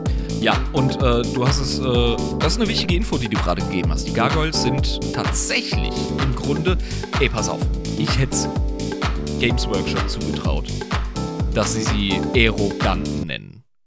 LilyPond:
<<
  \new Staff \with { instrumentName = "Tine electric piano" } { \time 4/4 \key g \major \tempo 4 = 127 <e c' d' a'>4. <g c' d' a'>2~ <g c' d' a'>8 | <g b fis' a'>2.~ <g b fis' a'>8 <e c' d' a'>8~ | <e c' d' a'>4. <g c' d' a'>2~ <g c' d' a'>8 | <g b fis' a'>2.~ <g b fis' a'>8 <e c' d' a'>8~ |
<e c' d' a'>4. <g c' d' a'>2~ <g c' d' a'>8 | <g b fis' a'>2.~ <g b fis' a'>8 <e c' d' a'>8~ | <e c' d' a'>4. <g c' d' a'>2~ <g c' d' a'>8 | }
  \new Staff \with { instrumentName = "Fingered electric bass" } { \clef bass \time 4/4 \key g \major c,16 r16 a,,16 a,16 c16 r16 d,16 r8. a,,16 r16 d,16 d,8 r16 | g,,16 r16 d,16 d,16 g,16 r16 d,16 r16 d,16 r16 g,,16 r8. c,16 r16 | c,16 r16 a,,16 a,16 c16 r16 d,16 r8. a,,16 r16 c,16 r8. | g,,16 r16 d,16 d,16 g,16 r16 d,16 r16 d,16 r16 g,,16 r8. c,16 r16 |
c,16 r16 a,,16 a,16 c16 r16 d,16 r8. a,,16 r16 d,16 d,8 r16 | g,,16 r16 d,16 d,16 g,16 r16 d,16 r16 d,16 r16 g,,16 r8. c,16 r16 | c,16 r16 a,,16 a,16 c16 r16 d,16 r8. a,,16 r16 d,16 d,8 r16 | }
  \new DrumStaff \with { instrumentName = "Drums" } \drummode { \time 4/4 <hh bd>16 hh16 hho16 hh16 <hc hh bd>16 hh16 hho16 <hh ss>16 <hh bd>16 hh16 hho16 <hh ss>16 <hc hh bd>16 hh16 hho16 hh16 | <hh bd>16 hh16 hho16 hh16 <hc hh bd>16 hh16 hho16 <hh ss>16 <hh bd>16 hh16 hho16 ss16 <hc hh bd>16 hh16 hho16 hh16 | <hh bd>16 hh16 hho16 hh16 <hc hh bd>16 hh16 hho16 ss16 <hh bd>16 hh16 hho16 <hh ss>16 <hc hh bd>16 hh16 hho16 hh16 | <hh bd>16 hh16 <hho cymr>16 hh16 <hc hh bd>16 hh16 <hho cymr>16 <hh ss>16 <hh bd>16 hh16 <hho cymr>16 <hh ss>16 <hc hh bd>16 hh16 <hho cymr>16 hh16 |
<hh bd>16 hh16 <hho cymr>16 hh16 <hc hh bd>16 hh16 <hho cymr>16 <hh ss>16 <hh bd>16 hh16 <hho cymr>16 <hh ss>16 <hc hh bd>16 hh16 <hho cymr>16 hh16 | <hh bd>16 hh16 <hho cymr>16 hh16 <hc hh bd>16 hh16 <hho cymr>16 <hh ss>16 <hh bd>16 hh16 <hho cymr>16 <hh ss>16 <hc hh bd>16 hh16 <hho cymr>16 hh16 | <hh bd>16 hh16 <hc hho cymr>16 hh16 <hc hh bd>16 hh16 <hho cymr>16 <hh ss>16 <hh bd>16 hh16 <hho cymr>16 <hh ss>16 <hc hh bd>16 hh16 <hho cymr>16 hh16 | }
>>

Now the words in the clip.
Ja, und äh, du hast es, äh, das ist eine wichtige Info, die du gerade gegeben hast. Die Gargoyles sind tatsächlich im Grunde, ey, pass auf, ich hätte Games Workshop zugetraut, dass sie sie Aeroganten nennen.